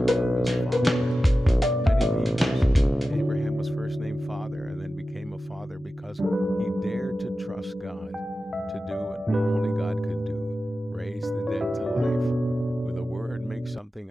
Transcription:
0.00 0.71 B1 medium
0.00 0.64 B2 medium
0.00 0.65 B3 medium
0.00 0.65 D4 medium
0.00 0.66 A4 medium
0.00 0.66 C#5 loud
0.08 0.67 B4 loud
0.08 closed hi-hat medium
0.47 snare soft
0.47 closed hi-hat medium
0.72 1.06 B4 medium
0.72 closed hi-hat soft
0.82 1.99 B2 medium
0.82 1.99 B3 medium
0.82 2.00 D4 medium
0.82 2.00 A4 medium
0.82 0.94 B4 medium
0.82 closed hi-hat medium
0.87 snare loud
0.92 2.04 C#5 medium
1.24 kick loud
1.24 closed hi-hat medium
1.46 1.59 B1 medium
1.46 kick medium
1.46 closed hi-hat soft
1.62 1.84 D5 medium
1.62 closed hi-hat medium
1.86 2.00 E5 medium
1.86 kick medium
2.00 2.34 A1 medium
2.00 2.35 D5 medium
2.00 closed hi-hat medium
2.26 closed hi-hat soft
2.38 2.73 C2 medium
2.38 snare loud
2.38 closed hi-hat medium
2.62 kick medium
2.75 3.10 C#2 medium
2.75 kick medium
2.75 closed hi-hat medium
3.01 closed hi-hat soft
3.11 6.16 D3 medium
3.11 6.17 D4 medium
3.11 6.18 E4 medium
3.16 3.24 F4 soft
3.16 6.20 C#5 medium
3.23 6.22 F#4 medium
6.19 9.26 F#3 medium
6.19 9.24 G3 medium
6.19 9.25 D4 medium
6.24 9.27 A4 medium
6.24 6.33 A#4 medium
6.33 9.31 B4 medium
8.14 8.50 G5 medium
8.53 8.89 E5 medium
8.91 9.27 D5 medium
9.27 11.94 A2 medium
9.27 11.94 A3 medium
9.27 11.19 D4 medium
9.32 11.20 G4 medium
9.32 11.21 B4 medium
11.23 11.46 D4 soft
11.23 11.46 B4 medium
11.47 11.61 E4 medium
11.47 11.60 C#5 medium
11.61 11.85 G4 medium
11.61 11.84 E5 medium
11.86 12.23 F#4 medium
11.86 12.23 D5 medium
11.96 13.78 B2 medium
11.96 13.78 B3 medium
11.96 12.08 C#4 medium
12.02 13.78 A4 medium
12.02 13.78 C#5 medium
12.07 13.78 D4 medium

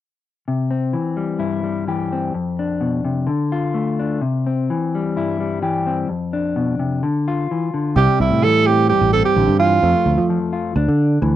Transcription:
0.48 0.94 C3 medium
0.71 2.11 C4 soft
0.93 1.86 E3 medium
1.17 1.63 G3 soft
1.39 2.31 G2 medium
1.39 1.87 E4 soft
1.64 2.34 G3 soft
1.88 2.32 E3 soft
1.88 2.32 G4 medium
2.12 2.33 C4 soft
2.34 3.26 F2 medium
2.59 3.26 D4 medium
2.81 3.04 B2 medium
3.04 3.28 C3 medium
3.27 4.21 D3 medium
3.52 4.20 F4 medium
3.74 4.19 A3 medium
3.99 4.20 D4 soft
4.21 4.69 C3 medium
4.47 5.85 C4 medium
4.70 5.61 E3 medium
4.95 5.39 G3 medium
5.16 6.07 G2 medium
5.16 5.62 E4 medium
5.40 6.10 G3 medium
5.62 6.07 E3 medium
5.62 6.07 G4 medium
5.87 6.07 C4 medium
6.09 7.00 F2 medium
6.33 7.01 D4 medium
6.56 6.79 B2 medium
6.79 7.03 C3 medium
7.03 7.50 D3 medium
7.28 7.94 F4 medium
7.51 7.73 E3 medium
7.74 7.97 D3 medium
7.96 8.06 C2 loud
7.96 8.43 C3 medium
7.96 9.83 G3 medium
7.96 8.18 G4 medium
8.20 8.30 C2 loud
8.20 8.45 E4 medium
8.31 8.91 A2 medium
8.43 9.36 E3 medium
8.43 8.68 A4 loud
8.66 9.13 C4 medium
8.66 8.89 G4 medium
8.90 9.81 G2 medium
8.90 9.11 G4 medium
9.01 9.21 A1 medium
9.13 9.81 C4 medium
9.13 9.24 A4 medium
9.25 9.57 G4 medium
9.36 9.46 A1 medium
9.36 9.59 D3 medium
9.48 9.78 G2 medium
9.59 9.83 E3 medium
9.59 10.25 F4 medium
9.83 9.93 F2 medium
9.83 10.73 F2 medium
9.83 10.73 A3 medium
10.06 10.16 D2 medium
10.18 10.38 F3 medium
10.30 10.73 F3 medium
10.53 10.73 F4 medium
10.76 10.86 D2 medium
10.76 11.36 D4 medium
10.76 muted clean electric guitar stroke medium
10.88 11.18 D3 medium
11.22 11.32 D2 medium
11.22 11.36 E3 medium

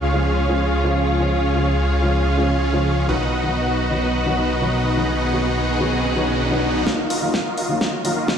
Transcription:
0.00 3.06 C#2 medium
0.00 3.05 C#3 medium
0.00 3.05 G#3 medium
0.00 3.06 C#4 medium
0.00 3.05 F4 medium
0.00 3.06 F4 medium
0.00 3.06 G#4 medium
0.00 3.06 C#5 medium
0.00 3.06 F5 medium
0.13 0.29 C#3 medium
0.13 0.30 F3 medium
0.13 0.30 G#3 medium
0.13 0.30 F4 medium
0.48 0.59 C#3 medium
0.48 0.59 F3 medium
0.48 0.59 G#3 medium
0.48 0.59 F4 medium
0.84 1.17 C#3 medium
0.84 1.17 F3 medium
0.84 1.17 G#3 medium
0.84 1.17 F4 medium
1.19 1.30 C#3 medium
1.19 1.30 F3 medium
1.19 1.30 G#3 medium
1.19 1.30 F4 medium
1.54 1.65 C#3 medium
1.54 1.65 F3 medium
1.54 1.65 G#3 medium
1.54 1.66 F4 medium
2.02 2.18 C#3 medium
2.02 2.19 F3 medium
2.02 2.19 G#3 medium
2.02 2.19 F4 medium
2.37 2.48 C#3 medium
2.37 2.48 F3 medium
2.37 2.48 G#3 medium
2.37 2.48 F4 medium
2.73 3.05 C#3 medium
2.73 3.06 F3 medium
2.73 3.06 G#3 medium
2.73 3.06 F4 medium
3.08 6.84 B1 medium
3.08 3.19 D#3 medium
3.08 6.83 D#3 medium
3.08 3.19 F#3 medium
3.08 3.19 B3 medium
3.08 6.83 B3 medium
3.08 6.84 D#4 medium
3.08 6.84 F#4 medium
3.08 4.96 F#4 medium
3.08 3.19 F#4 medium
3.08 6.84 B4 medium
3.08 6.84 D#5 medium
3.08 6.84 F#5 medium
3.08 riser medium
3.43 3.54 D#3 medium
3.43 3.54 F#3 medium
3.43 3.54 B3 medium
3.43 3.55 F#4 medium
3.91 4.07 D#3 medium
3.91 4.08 F#3 medium
3.91 4.08 B3 medium
3.91 4.08 F#4 medium
4.26 4.37 D#3 medium
4.26 4.37 F#3 medium
4.26 4.37 B3 medium
4.26 4.37 F#4 medium
4.62 4.94 D#3 medium
4.62 4.95 F#3 medium
4.62 4.95 B3 medium
4.62 4.95 F#4 medium
4.97 5.08 D#3 medium
4.97 5.08 F#3 medium
4.97 5.08 B3 medium
4.97 5.08 F#4 medium
4.97 6.85 G#4 medium
5.33 5.43 D#3 medium
5.33 5.43 F#3 medium
5.33 5.43 B3 medium
5.33 5.44 F#4 medium
5.80 5.96 D#3 medium
5.80 5.97 F#3 medium
5.80 5.97 B3 medium
5.80 5.97 F#4 medium
6.15 6.26 D#3 medium
6.15 6.26 F#3 medium
6.15 6.26 B3 medium
6.15 6.26 F#4 medium
6.51 6.84 D#3 medium
6.51 6.84 F#3 medium
6.51 6.84 B3 medium
6.51 6.84 F#4 medium
6.86 6.97 D#3 medium
6.86 8.38 D#3 medium
6.86 6.97 F#3 medium
6.86 8.38 F#3 medium
6.86 6.97 A#3 medium
6.86 8.38 F4 medium
6.86 7.07 F4 medium
6.86 6.97 F4 medium
6.86 7.07 F#4 medium
6.86 7.07 A#4 medium
6.86 7.07 D#5 medium
6.86 7.07 F5 medium
6.86 kick loud
6.86 snare soft
6.86 riser medium
7.10 7.20 F4 medium
7.10 7.20 F#4 medium
7.10 7.20 A#4 medium
7.10 7.20 D#5 medium
7.10 7.20 F5 loud
7.10 open hi-hat loud
7.22 7.32 D#3 medium
7.22 7.32 F#3 medium
7.22 7.32 A#3 medium
7.22 7.43 F4 medium
7.22 7.33 F4 medium
7.22 7.43 F#4 medium
7.22 7.43 A#4 medium
7.22 7.43 D#5 medium
7.22 7.43 F5 medium
7.34 kick loud
7.34 snare soft
7.46 7.56 F4 medium
7.46 7.56 F#4 medium
7.46 7.56 A#4 medium
7.46 7.56 D#5 medium
7.46 7.56 F5 loud
7.58 7.78 F4 medium
7.58 7.78 F#4 medium
7.58 7.78 A#4 medium
7.58 7.78 D#5 medium
7.58 7.78 F5 medium
7.58 open hi-hat medium
7.69 7.85 D#3 medium
7.69 7.86 F#3 medium
7.69 7.86 A#3 medium
7.69 7.86 F4 medium
7.81 7.98 F4 medium
7.81 7.98 F#4 medium
7.81 7.98 A#4 medium
7.81 7.98 D#5 medium
7.81 7.98 F5 medium
7.81 kick loud
7.81 snare soft
8.04 8.15 D#3 medium
8.04 8.15 F#3 medium
8.04 8.15 A#3 medium
8.04 8.15 F4 medium
8.04 8.15 F#4 medium
8.04 8.15 A#4 medium
8.04 8.15 D#5 medium
8.04 8.15 F5 medium
8.04 open hi-hat medium
8.17 8.37 F4 medium
8.17 8.37 F#4 medium
8.17 8.37 A#4 medium
8.17 8.37 D#5 medium
8.17 8.37 F5 medium
8.28 kick loud
8.28 snare soft

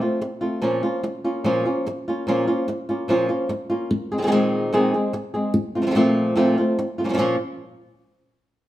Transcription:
0.01 0.20 A3 soft
0.01 0.21 C4 soft
0.01 0.21 F4 soft
0.21 muted nylon-string guitar stroke medium
0.41 0.62 A3 soft
0.41 0.62 C4 soft
0.41 0.61 F4 medium
0.62 0.82 A#2 medium
0.62 0.82 F3 medium
0.62 0.82 A#3 medium
0.62 0.83 C#4 medium
0.62 0.82 F4 medium
0.83 1.03 A#3 soft
0.83 1.03 C#4 medium
0.83 1.03 F4 medium
1.03 muted nylon-string guitar stroke medium
1.24 1.44 A#3 soft
1.24 1.44 C#4 medium
1.24 1.44 F4 medium
1.44 1.64 A#2 medium
1.44 1.65 F3 loud
1.44 1.65 A#3 medium
1.44 1.65 C#4 loud
1.44 1.64 F4 loud
1.65 1.86 A#3 soft
1.65 1.86 C#4 medium
1.65 1.85 F4 medium
1.86 muted nylon-string guitar stroke medium
2.08 2.27 A#3 soft
2.08 2.27 C#4 medium
2.08 2.27 F4 medium
2.27 2.47 A#2 medium
2.27 2.47 F3 medium
2.27 2.47 A#3 loud
2.27 2.47 C#4 medium
2.27 2.46 F4 loud
2.47 2.67 A#3 medium
2.47 2.67 C#4 medium
2.47 2.67 F4 medium
2.68 muted nylon-string guitar stroke medium
2.89 3.08 A#3 soft
2.89 3.09 C#4 soft
2.89 3.08 F4 medium
3.08 3.28 A#2 medium
3.08 3.29 F3 loud
3.08 3.29 A#3 medium
3.08 3.29 C#4 loud
3.08 3.28 F4 loud
3.29 3.49 A#3 soft
3.29 3.48 C#4 medium
3.29 3.49 F4 medium
3.49 muted nylon-string guitar stroke medium
3.70 3.91 A#3 soft
3.70 3.90 C#4 medium
3.70 3.90 F4 medium
3.91 muted nylon-string guitar stroke medium
4.12 4.17 G#3 soft
4.12 4.17 C4 medium
4.12 4.18 G#4 medium
4.18 4.21 D#3 medium
4.18 4.21 G#3 medium
4.18 4.22 C4 medium
4.18 4.23 G#4 medium
4.22 4.26 D#3 medium
4.22 4.26 G#3 medium
4.22 4.27 C4 medium
4.22 4.27 G#4 medium
4.27 4.31 D#3 medium
4.27 4.31 G#3 medium
4.27 4.31 C4 medium
4.27 4.31 G#4 medium
4.32 4.71 A#2 medium
4.32 4.72 D#3 medium
4.32 4.72 G#3 loud
4.32 4.72 C4 loud
4.32 4.72 G#4 loud
4.73 4.92 A#2 medium
4.73 4.93 D#3 medium
4.73 4.93 G#3 loud
4.73 4.93 C4 medium
4.73 4.93 G#4 loud
4.94 5.13 G#3 soft
4.94 5.13 C4 medium
4.94 5.13 G#4 medium
5.13 muted nylon-string guitar stroke medium
5.34 5.55 G#3 soft
5.34 5.54 C4 medium
5.34 5.54 G#4 medium
5.54 muted nylon-string guitar stroke medium
5.75 5.81 A3 soft
5.75 5.82 C4 medium
5.75 5.82 F4 medium
5.82 5.86 F3 medium
5.82 5.86 A3 medium
5.82 5.86 C4 medium
5.82 5.86 F4 medium
5.87 5.90 F3 medium
5.87 5.90 A3 medium
5.87 5.91 C4 medium
5.87 5.91 F4 medium
5.91 5.95 F3 medium
5.91 5.95 A3 medium
5.91 5.95 C4 medium
5.91 5.96 F4 medium
5.95 6.34 A#2 medium
5.95 6.35 F3 medium
5.95 6.36 A3 medium
5.95 6.36 C4 medium
5.95 6.36 F4 medium
6.36 6.56 A#2 medium
6.36 6.56 F3 loud
6.36 6.56 A3 medium
6.36 6.56 C4 medium
6.36 6.57 F4 loud
6.58 6.78 A3 soft
6.58 6.77 C4 medium
6.58 6.77 F4 medium
6.79 muted nylon-string guitar stroke medium
6.98 7.05 A3 soft
6.98 7.05 C4 soft
6.98 7.04 F4 medium
7.04 7.08 F3 medium
7.04 7.08 A#3 medium
7.04 7.08 C#4 medium
7.04 7.09 F4 medium
7.09 7.12 F3 medium
7.09 7.13 A#3 medium
7.09 7.13 C#4 medium
7.09 7.13 F4 medium
7.14 7.18 F3 medium
7.14 7.18 A#3 medium
7.14 7.18 C#4 medium
7.14 7.18 F4 medium
7.18 7.35 A#2 medium
7.18 7.35 F3 medium
7.18 7.35 A#3 medium
7.18 7.35 C#4 loud
7.18 7.35 F4 loud

